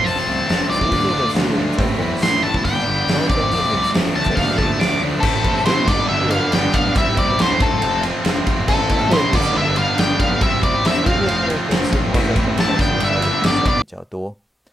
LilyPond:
<<
  \new Staff \with { instrumentName = "Lead electric guitar" } { \time 4/4 \key f \lydian \tempo 4 = 139 a''4. d''4. r4 | r4 c'''8 a''8 g''4. d''8~ | d''4 r8 a''8 f''8 a''8 d'''8 r8 | a'4 c''8 d''8 e''8 f''8 g''8 f''8 |
e''8 d''8 c''8 a'4 r4. | a'4 c''8 d''8 e''8 f''8 g''8 f''8 | e''8 d''8 e''8 f''4 r4. | r4 a''8 g''8 e''4 d''8 d''8 | }
  \new Staff \with { instrumentName = "Overdriven electric guitar" } { \time 4/4 \key f \lydian <f a c' f'>8 <f a c' f'>8 <f a c' f'>8 <f a c' f'>8 <d a d' f'>8 <d a d' f'>8 <d a d' f'>8 <d a d' f'>8 | <a, e a c' e'>8 <a, e a c' e'>8 <a, e a c' e'>8 <a, e a c' e'>8 <g, d g b d'>8 <g, d g b d'>8 <g, d g b d'>8 <f, c f a c'>8 | <f, c f a c'>8 <f, c f a c'>8 <f, c f a c'>8 <f, c f a c'>8 <d f a d'>8 <d f a d'>8 <d f a d'>8 <d f a d'>8 | <a, e a c' e'>8 <a c' e'>8 <e a c' e'>8 <g, d g b d'>8 <g, d g b d'>8 <g b d'>8 <d g b d'>8 <g b d'>8 |
<c g c' e'>8 <g c' e'>8 <c g c' e'>8 <f a c' f'>8 <f a c' f'>8 <a c' f'>8 <f a c' f'>8 <a c' f'>8 | <a, e a c' e'>8 <a c' e'>8 <e a c' e'>8 <g, d g b d'>8 <g, d g b d'>8 <g b d'>8 <d g b d'>8 <g b d'>8 | <c g c' e'>8 <g c' e'>8 <c g c' e'>8 <f a c' f'>8 <f a c' f'>8 <a c' f'>8 <f a c' f'>8 <a c' f'>8 | <a, e a c' e'>8 <a c' e'>8 <e a c' e'>8 <g, d g b d'>8 <g, d g b d'>8 <g b d'>8 <d g b d'>8 <g b d'>8 | }
  \new Staff \with { instrumentName = "Picked electric bass" } { \clef bass \time 4/4 \key f \lydian f,,8 c,8 f,,8 c,8 d,8 d,8 d,8 d,8 | a,,8 e,8 a,,8 a,,8 g,,8 g,,8 g,,8 f,,8 | f,,8 c,8 f,,8 d,8 d,8 d,8 d,8 d,8 | a,,8 a,,8 a,,8 g,,8 g,,4 g,,8 b,,8 |
c,8 c,8 c,8 f,,8 f,,4 f,,8 f,,8 | a,,8 a,,8 a,,8 g,,8 g,,4 g,,8 b,,8 | c,8 c,8 e,8 f,,8 f,,4 f,,8 b,,8 | a,,8 a,,8 a,,8 g,,8 g,,4 g,,8 b,,8 | }
  \new DrumStaff \with { instrumentName = "Drums" } \drummode { \time 4/4 hho4 <hho sn>8. bd16 <hho bd>4 <hho sn>16 sn8. | <hho bd>4 <hho sn>8. bd16 <hho bd>4 <hho sn>8 bd8 | hho4 <hho sn>8. bd16 <hho bd>8 bd8 <hho sn>4 | <cymc bd>8 <bd cymr>8 <cymr sn>8 <cymc bd sn>8 r8 cymr8 <cymr sn>8 <bd cymr>8 |
<bd cymr>8 <bd cymr>8 <cymr sn>8 <bd cymr>8 cymr8 cymr8 <cymr sn>8 <bd cymr>8 | <cymc bd>8 <bd cymr>8 <cymr sn>8 <cymc bd sn>8 r8 cymr8 <cymr sn>8 <bd cymr>8 | <bd cymr>8 <bd cymr>8 <cymr sn>8 <bd cymr>8 cymr8 cymr8 <cymr sn>8 <bd cymr>8 | <cymc bd>8 <bd cymr>8 <cymr sn>8 <bd cymr>8 cymr8 <cymr sn>8 <cymr sn>8 <bd cymr>8 | }
>>